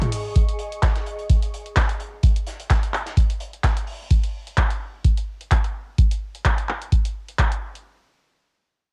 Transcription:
Already playing: ambient pad G#4 D#5 C#6
0.01 closed hi-hat, mid tom
0.12 open hi-hat
0.36 kick, closed hi-hat
0.49 closed hi-hat
0.59 closed hi-hat
0.72 closed hi-hat
0.83 kick, snare, clap, closed hi-hat
0.96 snare, closed hi-hat
1.06 closed hi-hat
1.19 closed hi-hat
1.29 kick, closed hi-hat
1.42 closed hi-hat
1.54 closed hi-hat
1.66 closed hi-hat
1.76 kick, snare, clap, closed hi-hat
1.89 closed hi-hat
2.00 closed hi-hat
2.23 kick, closed hi-hat
2.36 closed hi-hat
2.46 snare, closed hi-hat
2.60 closed hi-hat
2.70 kick, snare, clap, closed hi-hat
2.83 closed hi-hat
2.94 clap, closed hi-hat
3.06 snare, closed hi-hat
3.17 kick, closed hi-hat
3.30 closed hi-hat
3.40 closed hi-hat
3.53 closed hi-hat
3.64 kick, snare, clap, closed hi-hat
3.77 closed hi-hat
3.87 open hi-hat
4.11 kick, closed hi-hat
4.24 closed hi-hat
4.47 closed hi-hat
4.58 kick, clap, closed hi-hat
4.71 closed hi-hat
5.05 kick, closed hi-hat
5.17 closed hi-hat
5.41 closed hi-hat
5.51 kick, clap, closed hi-hat
5.64 closed hi-hat
5.98 kick, closed hi-hat
6.11 closed hi-hat
6.35 closed hi-hat
6.45 kick, clap, closed hi-hat
6.58 closed hi-hat
6.69 clap
6.81 closed hi-hat
6.92 kick, closed hi-hat
7.05 closed hi-hat
7.28 closed hi-hat
7.39 kick, clap, closed hi-hat
7.52 closed hi-hat
7.75 closed hi-hat

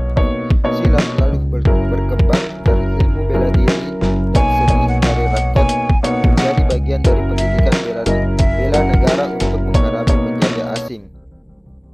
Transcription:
Already playing: fingered electric bass B1
0.16 upright piano B2 A#3 D#4 C#5, kick
0.50 kick
0.64 upright piano B2 A#3 D#4 C#5
0.85 fingered electric bass A#1, kick
0.98 snare
1.18 kick
1.33 fingered electric bass C#2
1.65 fingered electric bass F#1, upright piano F#3 C#4 E4 A#4, kick
2.19 kick
2.33 snare
2.66 fingered electric bass F#1, upright piano F#3 C#4 E4 A#4, kick
3.00 kick
3.34 upright piano F#3 C#4 E4 A#4
3.54 kick
3.66 upright piano F#3 C#4 E4 A#4, snare
4.01 fingered electric bass F#1, upright piano F#3 C#4 E4 A#4, snare
4.35 fingered electric bass B1, upright piano B2 A#3 D#4 C#5, flute G#5, kick, closed hi-hat
4.68 upright piano B2 A#3 D#4 C#5, kick, closed hi-hat
4.89 flute F#5
5.02 flute F#5, snare, closed hi-hat
5.37 closed hi-hat
5.55 upright piano B2 A#3 D#4 C#5, flute G#5, kick
5.69 closed hi-hat
5.89 kick
6.02 upright piano B2 A#3 D#4 C#5, flute F#5, closed hi-hat
6.24 fingered electric bass A#1, kick
6.36 flute F#5, snare, closed hi-hat
6.58 kick
6.70 fingered electric bass C#2, closed hi-hat
7.04 fingered electric bass F#1, upright piano F#3 C#4 E4 A#4, kick, closed hi-hat
7.37 flute E5, closed hi-hat
7.59 kick
7.72 snare, closed hi-hat
8.06 fingered electric bass F#1, upright piano F#3 C#4 E4 A#4, flute D#5, closed hi-hat
8.38 flute E5, kick, closed hi-hat
8.73 upright piano F#3 C#4 E4 A#4, flute F#5, closed hi-hat
8.94 kick
9.05 upright piano F#3 C#4 E4 A#4, snare, closed hi-hat
9.40 fingered electric bass F#1, upright piano F#3 C#4 E4 A#4, snare, closed hi-hat
9.74 upright piano B2 A#3 D#4 C#5, kick, closed hi-hat
10.07 upright piano B2 A#3 D#4 C#5, kick, closed hi-hat
10.42 snare, closed hi-hat
10.76 closed hi-hat

